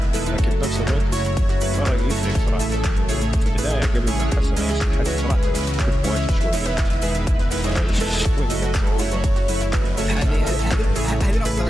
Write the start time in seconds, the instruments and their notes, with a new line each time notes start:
Already playing: analog synth bass E1, analog synth pad D#3 G#3 B3 E5
0.02 snare, closed hi-hat
0.13 analog polysynth G#3 D#4 E4 B4, synth pluck E4, analog synth lead A4, open hi-hat, ride, shaker
0.26 analog polysynth G#3 D#4 E4 B4, synth pluck E4, closed hi-hat, shaker
0.38 analog synth bass F#1, analog synth pad C#3 F#3 A3, analog polysynth A3 E4 F#4 C#5, synth pluck F#4, kick, closed hi-hat, ride, shaker
0.51 synth pluck F#3, closed hi-hat, ride
0.63 synth pluck F#3, analog polysynth A3 E4 F#4 D#5, snare, open hi-hat, ride, shaker
0.75 synth pluck F#4, snare, closed hi-hat, shaker
0.87 synth pluck F#3, analog polysynth A3 E4 F#4 C#5, kick, snare, clap, closed hi-hat, ride, shaker
1.00 synth pluck F#3, closed hi-hat
1.12 analog polysynth A3 E4 F#4 C#5, synth pluck E4, analog synth lead C#5, open hi-hat, ride, shaker
1.24 synth pluck F#3, analog polysynth A3 E4 F#4 C#5, snare, closed hi-hat, shaker
1.37 synth pluck F#3, analog polysynth A3 E4 F#4 C#5, kick, closed hi-hat, ride, shaker
1.49 synth pluck F#4, snare, closed hi-hat
1.61 synth pluck F#3, analog polysynth A3 E4 F#4 B4, open hi-hat, ride, shaker
1.73 synth pluck E4, snare, closed hi-hat, shaker
1.85 synth pluck F#3, analog polysynth A3 E4 F#4 C#5, analog synth lead B4, kick, snare, clap, closed hi-hat, ride, shaker
1.98 snare, closed hi-hat
2.10 synth pluck F#3, analog polysynth A3 E4 F#4 C#5, analog synth lead A4, snare, open hi-hat, ride, shaker
2.16 snare, ride
2.23 synth pluck F#3, analog polysynth A3 E4 F#4 C#5, snare, closed hi-hat, ride, shaker
2.29 snare, ride
2.35 analog synth bass A1, analog polysynth A3 E4 G#4 C#5, synth pluck A4, kick, closed hi-hat, ride, shaker
2.48 synth pluck A3, closed hi-hat
2.59 synth pluck A3, analog polysynth A3 E4 G#4 E5, open hi-hat, ride, shaker
2.71 synth pluck A4, snare, closed hi-hat, shaker
2.84 analog polysynth A3 E4 G#4 C#5, synth pluck A3, kick, snare, clap, closed hi-hat, ride, shaker
2.96 synth pluck A3, closed hi-hat, ride
3.08 analog polysynth A3 E4 G#4 C#5, synth pluck G#4, open hi-hat, ride, shaker
3.21 synth pluck A3, analog polysynth A3 E4 G#4 C#5, snare, closed hi-hat, shaker
3.33 synth pluck A3, analog polysynth A3 E4 G#4 C#5, kick, closed hi-hat, ride, shaker
3.46 synth pluck A4, snare, closed hi-hat
3.58 synth pluck A3, analog polysynth A3 E4 G#4 B4, open hi-hat, ride, shaker
3.70 synth pluck G#4, closed hi-hat, shaker
3.83 synth pluck A3, analog polysynth A3 E4 G#4 C#5, kick, snare, clap, closed hi-hat, ride, shaker
3.95 snare, closed hi-hat
4.07 synth pluck A3, analog polysynth A3 E4 G#4 C#5, analog synth lead G#4, open hi-hat, ride, shaker
4.20 synth pluck A3, analog polysynth A3 E4 G#4 C#5, closed hi-hat, shaker
4.31 analog synth bass C#2, analog synth pad C#3 E3 E5, analog polysynth G#3 C#4 E4 C#5, synth pluck G#4, kick, closed hi-hat, ride, shaker
4.44 synth pluck C#4, closed hi-hat, ride
4.56 analog polysynth G#3 C#4 E4 D#5, synth pluck C#4, snare, open hi-hat, ride, shaker
4.69 synth pluck G#4, snare, closed hi-hat, shaker
4.81 analog polysynth G#3 C#4 E4 C#5, synth pluck C#4, kick, snare, clap, closed hi-hat, ride, shaker
4.93 synth pluck C#4, closed hi-hat
5.05 analog polysynth G#3 C#4 E4 C#5, synth pluck F#4, analog synth lead B4, open hi-hat, ride, shaker
5.18 analog polysynth G#3 C#4 E4 C#5, synth pluck C#4, snare, closed hi-hat, shaker
5.30 analog polysynth G#3 C#4 E4 C#5, synth pluck C#4, kick, closed hi-hat, ride, shaker
5.43 synth pluck G#4, snare, closed hi-hat
5.54 analog polysynth G#3 C#4 E4 B4, synth pluck C#4, snare, open hi-hat, ride, shaker
5.61 snare, ride
5.67 synth pluck F#4, snare, closed hi-hat, ride, shaker
5.73 snare, ride
5.79 analog polysynth G#3 C#4 E4 C#5, synth pluck C#4, analog synth lead C#5, kick, snare, clap, closed hi-hat, ride, shaker
5.92 snare, closed hi-hat
6.04 analog polysynth G#3 C#4 E4 C#5, synth pluck C#4, analog synth lead E5, snare, open hi-hat, ride, shaker
6.16 analog polysynth G#3 C#4 E4 C#5, synth pluck C#4, snare, closed hi-hat, ride, shaker
6.29 analog synth bass E1, analog synth pad D#3 B3, analog polysynth G#3 D#4 E4 B4, synth pluck B4, kick, snare, closed hi-hat, ride, shaker
6.41 synth pluck E4, snare, closed hi-hat, ride
6.52 analog polysynth G#3 D#4 E4 C#5, synth pluck E4, snare, open hi-hat, ride, shaker
6.65 synth pluck B4, snare, closed hi-hat, ride, shaker
6.78 analog polysynth G#3 D#4 E4 B4, synth pluck E4, kick, snare, clap, closed hi-hat, ride, shaker
6.90 synth pluck E4, snare, closed hi-hat, ride
7.02 analog polysynth G#3 D#4 E4 B4, synth pluck G#4, open hi-hat, ride, shaker
7.15 analog polysynth G#3 D#4 E4 B4, synth pluck E4, snare, closed hi-hat, shaker
7.27 analog polysynth G#3 D#4 E4 B4, synth pluck E4, kick, closed hi-hat, ride, reverse cymbal, shaker
7.39 synth pluck B4, snare, closed hi-hat
7.51 analog polysynth G#3 D#4 E4 B4, synth pluck E4, snare, open hi-hat, ride, shaker
7.57 snare, ride
7.64 analog polysynth G#3 D#4 E4 C#5, synth pluck G#4, snare, closed hi-hat, ride, shaker
7.69 snare, ride
7.76 synth pluck E4, kick, clap, closed hi-hat, shaker
7.89 analog polysynth G#3 D#4 E4 C#5, closed hi-hat
8.00 analog polysynth G#3 D#4 E4 B4, synth pluck E4, analog synth lead A4, open hi-hat, ride, shaker
8.13 analog polysynth G#3 D#4 E4 G#4, synth pluck E4, closed hi-hat, shaker
8.25 analog synth bass F#1, analog synth pad C#3 F#3 A3 E5, analog polysynth A3 E4 F#4 C#5, synth pluck F#4, kick, closed hi-hat, ride, shaker
8.38 synth pluck F#3, closed hi-hat, ride
8.50 synth pluck F#3, analog polysynth A3 E4 F#4 D#5, snare, open hi-hat, ride, shaker
8.62 synth pluck F#4, snare, closed hi-hat, shaker
8.74 synth pluck F#3, analog polysynth A3 E4 F#4 C#5, kick, snare, clap, closed hi-hat, ride, shaker
8.87 synth pluck F#3, closed hi-hat
8.99 analog polysynth A3 E4 F#4 C#5, synth pluck E4, analog synth lead C#5, open hi-hat, ride, shaker
9.11 synth pluck F#3, analog polysynth A3 E4 F#4 C#5, snare, closed hi-hat, shaker
9.24 synth pluck F#3, analog polysynth A3 E4 F#4 C#5, kick, closed hi-hat, ride, shaker
9.36 synth pluck F#4, snare, closed hi-hat
9.48 synth pluck F#3, analog polysynth A3 E4 F#4 B4, open hi-hat, ride, shaker
9.61 synth pluck E4, snare, closed hi-hat, shaker
9.73 synth pluck F#3, analog polysynth A3 E4 F#4 C#5, analog synth lead B4, kick, snare, clap, closed hi-hat, ride, shaker
9.85 snare, closed hi-hat
9.97 synth pluck F#3, analog polysynth A3 E4 F#4 C#5, analog synth lead A4, snare, open hi-hat, ride, shaker
10.04 snare, ride
10.10 synth pluck F#3, analog polysynth A3 E4 F#4 C#5, snare, closed hi-hat, ride, shaker
10.16 snare, ride
10.21 analog synth bass A1, analog polysynth A3 E4 G#4 C#5, synth pluck A4, kick, closed hi-hat, ride, shaker
10.34 synth pluck A3, closed hi-hat
10.47 synth pluck A3, analog polysynth A3 E4 G#4 E5, open hi-hat, ride, shaker
10.59 synth pluck A4, snare, closed hi-hat, shaker
10.71 synth pluck A3, analog polysynth A3 E4 G#4 C#5, kick, snare, clap, closed hi-hat, ride, shaker
10.83 synth pluck A3, closed hi-hat, ride
10.95 analog polysynth A3 E4 G#4 C#5, synth pluck G#4, open hi-hat, ride, shaker
11.08 synth pluck A3, analog polysynth A3 E4 G#4 C#5, snare, closed hi-hat, shaker
11.20 synth pluck A3, analog polysynth A3 E4 G#4 C#5, kick, closed hi-hat, ride, shaker
11.33 synth pluck A4, snare, closed hi-hat
11.45 synth pluck A3, analog polysynth A3 E4 G#4 B4, open hi-hat, ride, shaker
11.57 synth pluck G#4, closed hi-hat, shaker